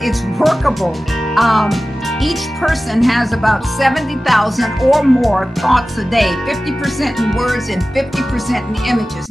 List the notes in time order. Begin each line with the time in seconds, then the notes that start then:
Already playing: D#3 G3 A#3 G4 A#4
0.13 A#2, kick, closed hi-hat
0.44 C3, snare, closed hi-hat
0.60 kick
0.77 D#2, closed hi-hat
0.93 snare
1.06 D#2 D#3 G3 A#3 G4, kick, closed hi-hat
1.10 A#4
1.41 D#2, closed hi-hat
1.71 C2, snare, closed hi-hat
2.02 D#2 D#3 G3 A#3 G4 A#4, closed hi-hat
2.20 kick
2.36 D#2, closed hi-hat
2.68 D#2, kick, closed hi-hat
3.00 A#1, snare
3.32 C2, mid tom
3.48 floor tom
3.61 A#1 A#3 D4 F4, kick
3.65 C5, closed hi-hat
3.96 A#1, snare, closed hi-hat
4.28 A#1, snare, closed hi-hat
4.58 A#1 D4 F4 C5, closed hi-hat
4.63 A#3
4.77 kick, snare
4.93 A#1, closed hi-hat
5.24 A#1, kick, closed hi-hat
5.56 F2 A#3 D4 F4 C5, snare, closed hi-hat
5.72 kick
5.88 F1, closed hi-hat
6.18 F#1 F#3 A#3 C#4 F#4, kick, closed hi-hat
6.22 A#4
6.53 A#1, closed hi-hat
6.84 F#1, snare, closed hi-hat
7.15 D#2 A#3 C#4 F#4 A#4, closed hi-hat
7.19 F#3
7.33 kick
7.48 F#1, closed hi-hat
7.81 F#1, kick, closed hi-hat
8.12 C#2 F#3 A#3 C#4 F#4, snare, closed hi-hat
8.17 A#4
8.30 kick
8.46 C#2, closed hi-hat
8.74 D2 D3 D4 F#4 A4, kick, closed hi-hat
9.10 D2, closed hi-hat